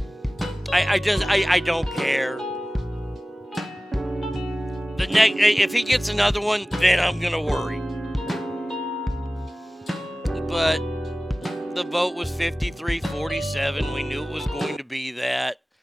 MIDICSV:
0, 0, Header, 1, 5, 480
1, 0, Start_track
1, 0, Tempo, 789474
1, 714, Time_signature, 4, 2, 24, 8
1, 8979, End_track
2, 0, Start_track
2, 0, Title_t, "Clean electric guitar"
2, 0, Program_c, 0, 27
2, 256, Note_on_c, 0, 71, 98
2, 295, Note_off_c, 0, 71, 0
2, 414, Note_on_c, 0, 73, 103
2, 693, Note_off_c, 0, 73, 0
2, 700, Note_on_c, 0, 73, 77
2, 722, Note_off_c, 0, 73, 0
2, 736, Note_on_c, 0, 71, 105
2, 1131, Note_off_c, 0, 71, 0
2, 1134, Note_on_c, 0, 70, 100
2, 1452, Note_off_c, 0, 70, 0
2, 1455, Note_on_c, 0, 68, 97
2, 2135, Note_off_c, 0, 68, 0
2, 2142, Note_on_c, 0, 68, 62
2, 2163, Note_off_c, 0, 68, 0
2, 2171, Note_on_c, 0, 66, 75
2, 2571, Note_on_c, 0, 69, 80
2, 2573, Note_off_c, 0, 66, 0
2, 2601, Note_off_c, 0, 69, 0
2, 2649, Note_on_c, 0, 66, 79
2, 3337, Note_off_c, 0, 66, 0
2, 4090, Note_on_c, 0, 71, 100
2, 4248, Note_off_c, 0, 71, 0
2, 4248, Note_on_c, 0, 73, 101
2, 4567, Note_off_c, 0, 73, 0
2, 4570, Note_on_c, 0, 72, 112
2, 4966, Note_off_c, 0, 72, 0
2, 4969, Note_on_c, 0, 70, 92
2, 5285, Note_off_c, 0, 70, 0
2, 5292, Note_on_c, 0, 70, 100
2, 6009, Note_off_c, 0, 70, 0
2, 6011, Note_on_c, 0, 73, 89
2, 6408, Note_off_c, 0, 73, 0
2, 6410, Note_on_c, 0, 71, 80
2, 6484, Note_off_c, 0, 71, 0
2, 6491, Note_on_c, 0, 71, 94
2, 7178, Note_off_c, 0, 71, 0
2, 7928, Note_on_c, 0, 73, 94
2, 8083, Note_off_c, 0, 73, 0
2, 8085, Note_on_c, 0, 74, 104
2, 8402, Note_off_c, 0, 74, 0
2, 8405, Note_on_c, 0, 71, 105
2, 8751, Note_off_c, 0, 71, 0
2, 8753, Note_on_c, 0, 69, 68
2, 8801, Note_off_c, 0, 69, 0
2, 8805, Note_on_c, 0, 70, 95
2, 8979, Note_off_c, 0, 70, 0
2, 8979, End_track
3, 0, Start_track
3, 0, Title_t, "Upright piano"
3, 0, Program_c, 1, 0
3, 0, Control_c, 1, 64, 127
3, 0, Note_on_c, 1, 59, 71
3, 0, Note_on_c, 1, 63, 62
3, 0, Note_on_c, 1, 66, 68
3, 0, Note_on_c, 1, 68, 79
3, 713, Note_off_c, 1, 59, 0
3, 713, Note_on_c, 1, 59, 71
3, 721, Note_off_c, 1, 63, 0
3, 721, Note_on_c, 1, 63, 75
3, 722, Control_c, 1, 64, 0
3, 725, Note_off_c, 1, 68, 0
3, 726, Note_off_c, 1, 66, 0
3, 732, Note_on_c, 1, 66, 74
3, 739, Note_on_c, 1, 71, 81
3, 813, Control_c, 1, 64, 127
3, 1122, Note_off_c, 1, 59, 0
3, 1126, Note_off_c, 1, 63, 0
3, 1131, Note_off_c, 1, 66, 0
3, 1135, Note_off_c, 1, 71, 0
3, 1186, Note_on_c, 1, 59, 71
3, 1195, Note_on_c, 1, 63, 54
3, 1205, Note_on_c, 1, 66, 63
3, 1215, Note_on_c, 1, 70, 71
3, 1948, Note_off_c, 1, 59, 0
3, 1953, Note_off_c, 1, 63, 0
3, 1958, Note_off_c, 1, 66, 0
3, 1963, Note_off_c, 1, 70, 0
3, 2381, Note_on_c, 1, 61, 78
3, 2388, Note_on_c, 1, 62, 66
3, 2398, Note_on_c, 1, 66, 64
3, 2403, Control_c, 1, 64, 0
3, 2406, Note_on_c, 1, 69, 88
3, 2498, Control_c, 1, 64, 127
3, 2994, Note_off_c, 1, 61, 0
3, 2998, Note_off_c, 1, 62, 0
3, 3003, Note_off_c, 1, 66, 0
3, 3007, Note_off_c, 1, 69, 0
3, 3102, Note_on_c, 1, 61, 76
3, 3110, Note_on_c, 1, 62, 57
3, 3119, Note_on_c, 1, 66, 64
3, 3128, Note_on_c, 1, 68, 69
3, 3866, Note_off_c, 1, 61, 0
3, 3870, Note_off_c, 1, 62, 0
3, 3875, Note_off_c, 1, 66, 0
3, 3879, Note_off_c, 1, 68, 0
3, 4543, Note_on_c, 1, 60, 76
3, 4551, Note_on_c, 1, 61, 74
3, 4561, Control_c, 1, 64, 0
3, 4561, Note_on_c, 1, 65, 70
3, 4570, Note_on_c, 1, 68, 79
3, 4683, Control_c, 1, 64, 127
3, 4957, Note_off_c, 1, 60, 0
3, 4961, Note_off_c, 1, 61, 0
3, 4966, Note_off_c, 1, 65, 0
3, 4970, Note_off_c, 1, 68, 0
3, 5027, Note_on_c, 1, 60, 64
3, 5034, Note_on_c, 1, 61, 57
3, 5043, Note_on_c, 1, 65, 66
3, 5054, Note_on_c, 1, 68, 75
3, 5789, Note_off_c, 1, 60, 0
3, 5792, Note_off_c, 1, 61, 0
3, 5797, Note_off_c, 1, 65, 0
3, 5802, Note_off_c, 1, 68, 0
3, 6228, Note_on_c, 1, 59, 78
3, 6239, Note_on_c, 1, 62, 74
3, 6241, Control_c, 1, 64, 0
3, 6247, Note_on_c, 1, 66, 68
3, 6256, Note_on_c, 1, 67, 81
3, 6329, Control_c, 1, 64, 127
3, 6838, Note_off_c, 1, 59, 0
3, 6843, Note_off_c, 1, 62, 0
3, 6847, Note_off_c, 1, 66, 0
3, 6852, Note_off_c, 1, 67, 0
3, 6941, Note_on_c, 1, 59, 61
3, 6951, Note_on_c, 1, 62, 60
3, 6959, Note_on_c, 1, 66, 62
3, 6968, Note_on_c, 1, 67, 84
3, 7706, Note_off_c, 1, 59, 0
3, 7711, Note_off_c, 1, 62, 0
3, 7715, Note_off_c, 1, 66, 0
3, 7719, Note_off_c, 1, 67, 0
3, 8373, Note_on_c, 1, 59, 70
3, 8382, Note_on_c, 1, 63, 70
3, 8392, Note_on_c, 1, 66, 74
3, 8401, Note_on_c, 1, 71, 79
3, 8403, Control_c, 1, 64, 0
3, 8512, Control_c, 1, 64, 127
3, 8792, Note_off_c, 1, 59, 0
3, 8796, Note_off_c, 1, 63, 0
3, 8801, Note_off_c, 1, 66, 0
3, 8806, Note_off_c, 1, 71, 0
3, 8871, Note_on_c, 1, 59, 64
3, 8877, Note_on_c, 1, 63, 63
3, 8887, Note_on_c, 1, 66, 60
3, 8896, Note_on_c, 1, 68, 71
3, 8979, Note_off_c, 1, 59, 0
3, 8979, Note_off_c, 1, 63, 0
3, 8979, Note_off_c, 1, 66, 0
3, 8979, Note_off_c, 1, 68, 0
3, 8979, End_track
4, 0, Start_track
4, 0, Title_t, "Picked electric bass"
4, 0, Program_c, 2, 34
4, 239, Note_on_c, 2, 32, 87
4, 461, Note_off_c, 2, 32, 0
4, 480, Note_on_c, 2, 31, 80
4, 701, Note_off_c, 2, 31, 0
4, 718, Note_on_c, 2, 32, 112
4, 1090, Note_off_c, 2, 32, 0
4, 1676, Note_on_c, 2, 34, 97
4, 1900, Note_off_c, 2, 34, 0
4, 2397, Note_on_c, 2, 35, 85
4, 2620, Note_off_c, 2, 35, 0
4, 2641, Note_on_c, 2, 35, 99
4, 3012, Note_off_c, 2, 35, 0
4, 3600, Note_on_c, 2, 33, 104
4, 3822, Note_off_c, 2, 33, 0
4, 4081, Note_on_c, 2, 35, 82
4, 4302, Note_off_c, 2, 35, 0
4, 4323, Note_on_c, 2, 33, 88
4, 4543, Note_off_c, 2, 33, 0
4, 4559, Note_on_c, 2, 34, 116
4, 4930, Note_off_c, 2, 34, 0
4, 5517, Note_on_c, 2, 37, 82
4, 5740, Note_off_c, 2, 37, 0
4, 6238, Note_on_c, 2, 28, 99
4, 6460, Note_off_c, 2, 28, 0
4, 6482, Note_on_c, 2, 28, 102
4, 6852, Note_off_c, 2, 28, 0
4, 7440, Note_on_c, 2, 28, 95
4, 7661, Note_off_c, 2, 28, 0
4, 7918, Note_on_c, 2, 30, 105
4, 8141, Note_off_c, 2, 30, 0
4, 8160, Note_on_c, 2, 31, 83
4, 8381, Note_off_c, 2, 31, 0
4, 8397, Note_on_c, 2, 32, 108
4, 8770, Note_off_c, 2, 32, 0
4, 8979, End_track
5, 0, Start_track
5, 0, Title_t, "Drums"
5, 149, Note_on_c, 9, 36, 86
5, 210, Note_off_c, 9, 36, 0
5, 233, Note_on_c, 9, 42, 88
5, 236, Note_on_c, 9, 54, 67
5, 249, Note_on_c, 9, 38, 120
5, 254, Note_on_c, 9, 39, 89
5, 294, Note_off_c, 9, 42, 0
5, 296, Note_off_c, 9, 54, 0
5, 310, Note_off_c, 9, 38, 0
5, 314, Note_off_c, 9, 39, 0
5, 472, Note_on_c, 9, 42, 57
5, 532, Note_off_c, 9, 42, 0
5, 713, Note_on_c, 9, 49, 94
5, 714, Note_on_c, 9, 36, 124
5, 773, Note_off_c, 9, 49, 0
5, 775, Note_off_c, 9, 36, 0
5, 955, Note_on_c, 9, 42, 59
5, 1015, Note_off_c, 9, 42, 0
5, 1113, Note_on_c, 9, 36, 98
5, 1117, Note_on_c, 9, 38, 37
5, 1174, Note_off_c, 9, 36, 0
5, 1178, Note_off_c, 9, 38, 0
5, 1193, Note_on_c, 9, 54, 67
5, 1202, Note_on_c, 9, 38, 104
5, 1206, Note_on_c, 9, 39, 82
5, 1254, Note_off_c, 9, 54, 0
5, 1263, Note_off_c, 9, 38, 0
5, 1267, Note_off_c, 9, 39, 0
5, 1441, Note_on_c, 9, 42, 68
5, 1502, Note_off_c, 9, 42, 0
5, 1673, Note_on_c, 9, 36, 73
5, 1689, Note_on_c, 9, 42, 75
5, 1734, Note_off_c, 9, 36, 0
5, 1750, Note_off_c, 9, 42, 0
5, 1918, Note_on_c, 9, 42, 63
5, 1978, Note_off_c, 9, 42, 0
5, 2155, Note_on_c, 9, 42, 88
5, 2158, Note_on_c, 9, 54, 63
5, 2171, Note_on_c, 9, 38, 114
5, 2176, Note_on_c, 9, 39, 87
5, 2216, Note_off_c, 9, 42, 0
5, 2219, Note_off_c, 9, 54, 0
5, 2232, Note_off_c, 9, 38, 0
5, 2237, Note_off_c, 9, 39, 0
5, 2394, Note_on_c, 9, 36, 105
5, 2394, Note_on_c, 9, 42, 59
5, 2454, Note_off_c, 9, 42, 0
5, 2455, Note_off_c, 9, 36, 0
5, 2633, Note_on_c, 9, 42, 87
5, 2693, Note_off_c, 9, 42, 0
5, 2876, Note_on_c, 9, 42, 62
5, 2937, Note_off_c, 9, 42, 0
5, 3034, Note_on_c, 9, 36, 94
5, 3038, Note_on_c, 9, 38, 34
5, 3095, Note_off_c, 9, 36, 0
5, 3099, Note_off_c, 9, 38, 0
5, 3114, Note_on_c, 9, 54, 70
5, 3123, Note_on_c, 9, 38, 105
5, 3128, Note_on_c, 9, 39, 83
5, 3174, Note_off_c, 9, 54, 0
5, 3184, Note_off_c, 9, 38, 0
5, 3189, Note_off_c, 9, 39, 0
5, 3363, Note_on_c, 9, 42, 72
5, 3424, Note_off_c, 9, 42, 0
5, 3609, Note_on_c, 9, 42, 78
5, 3670, Note_off_c, 9, 42, 0
5, 3832, Note_on_c, 9, 36, 97
5, 3839, Note_on_c, 9, 42, 67
5, 3893, Note_off_c, 9, 36, 0
5, 3900, Note_off_c, 9, 42, 0
5, 4077, Note_on_c, 9, 42, 96
5, 4080, Note_on_c, 9, 54, 68
5, 4093, Note_on_c, 9, 38, 112
5, 4098, Note_on_c, 9, 39, 91
5, 4138, Note_off_c, 9, 42, 0
5, 4141, Note_off_c, 9, 54, 0
5, 4154, Note_off_c, 9, 38, 0
5, 4159, Note_off_c, 9, 39, 0
5, 4315, Note_on_c, 9, 46, 43
5, 4376, Note_off_c, 9, 46, 0
5, 4555, Note_on_c, 9, 42, 84
5, 4556, Note_on_c, 9, 36, 121
5, 4616, Note_off_c, 9, 42, 0
5, 4617, Note_off_c, 9, 36, 0
5, 4797, Note_on_c, 9, 42, 67
5, 4858, Note_off_c, 9, 42, 0
5, 4954, Note_on_c, 9, 36, 105
5, 5015, Note_off_c, 9, 36, 0
5, 5034, Note_on_c, 9, 54, 68
5, 5043, Note_on_c, 9, 38, 106
5, 5048, Note_on_c, 9, 39, 81
5, 5095, Note_off_c, 9, 54, 0
5, 5104, Note_off_c, 9, 38, 0
5, 5109, Note_off_c, 9, 39, 0
5, 5283, Note_on_c, 9, 42, 63
5, 5344, Note_off_c, 9, 42, 0
5, 5514, Note_on_c, 9, 36, 81
5, 5531, Note_on_c, 9, 42, 78
5, 5575, Note_off_c, 9, 36, 0
5, 5592, Note_off_c, 9, 42, 0
5, 5758, Note_on_c, 9, 42, 71
5, 5819, Note_off_c, 9, 42, 0
5, 5996, Note_on_c, 9, 54, 64
5, 5997, Note_on_c, 9, 42, 95
5, 6013, Note_on_c, 9, 38, 122
5, 6018, Note_on_c, 9, 39, 89
5, 6057, Note_off_c, 9, 54, 0
5, 6058, Note_off_c, 9, 42, 0
5, 6074, Note_off_c, 9, 38, 0
5, 6079, Note_off_c, 9, 39, 0
5, 6234, Note_on_c, 9, 42, 60
5, 6235, Note_on_c, 9, 36, 105
5, 6295, Note_off_c, 9, 42, 0
5, 6296, Note_off_c, 9, 36, 0
5, 6474, Note_on_c, 9, 42, 75
5, 6535, Note_off_c, 9, 42, 0
5, 6716, Note_on_c, 9, 42, 66
5, 6777, Note_off_c, 9, 42, 0
5, 6874, Note_on_c, 9, 36, 106
5, 6935, Note_off_c, 9, 36, 0
5, 6953, Note_on_c, 9, 54, 69
5, 6960, Note_on_c, 9, 42, 77
5, 6963, Note_on_c, 9, 38, 103
5, 6967, Note_on_c, 9, 39, 76
5, 7014, Note_off_c, 9, 54, 0
5, 7020, Note_off_c, 9, 42, 0
5, 7023, Note_off_c, 9, 38, 0
5, 7028, Note_off_c, 9, 39, 0
5, 7202, Note_on_c, 9, 42, 70
5, 7262, Note_off_c, 9, 42, 0
5, 7450, Note_on_c, 9, 42, 76
5, 7511, Note_off_c, 9, 42, 0
5, 7672, Note_on_c, 9, 36, 89
5, 7678, Note_on_c, 9, 42, 66
5, 7733, Note_off_c, 9, 36, 0
5, 7738, Note_off_c, 9, 42, 0
5, 7832, Note_on_c, 9, 36, 85
5, 7893, Note_off_c, 9, 36, 0
5, 7916, Note_on_c, 9, 42, 90
5, 7917, Note_on_c, 9, 54, 64
5, 7932, Note_on_c, 9, 38, 114
5, 7937, Note_on_c, 9, 39, 97
5, 7977, Note_off_c, 9, 42, 0
5, 7978, Note_off_c, 9, 54, 0
5, 7993, Note_off_c, 9, 38, 0
5, 7998, Note_off_c, 9, 39, 0
5, 8154, Note_on_c, 9, 42, 60
5, 8215, Note_off_c, 9, 42, 0
5, 8392, Note_on_c, 9, 42, 80
5, 8395, Note_on_c, 9, 36, 117
5, 8453, Note_off_c, 9, 42, 0
5, 8456, Note_off_c, 9, 36, 0
5, 8636, Note_on_c, 9, 42, 62
5, 8696, Note_off_c, 9, 42, 0
5, 8794, Note_on_c, 9, 36, 105
5, 8854, Note_off_c, 9, 36, 0
5, 8873, Note_on_c, 9, 54, 70
5, 8883, Note_on_c, 9, 38, 103
5, 8887, Note_on_c, 9, 39, 85
5, 8933, Note_off_c, 9, 54, 0
5, 8943, Note_off_c, 9, 38, 0
5, 8948, Note_off_c, 9, 39, 0
5, 8979, End_track
0, 0, End_of_file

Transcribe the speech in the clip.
I, I just I, I don't care. The next if he gets another one, then I'm gonna worry. But the vote was 53-47. We knew it was going to be that.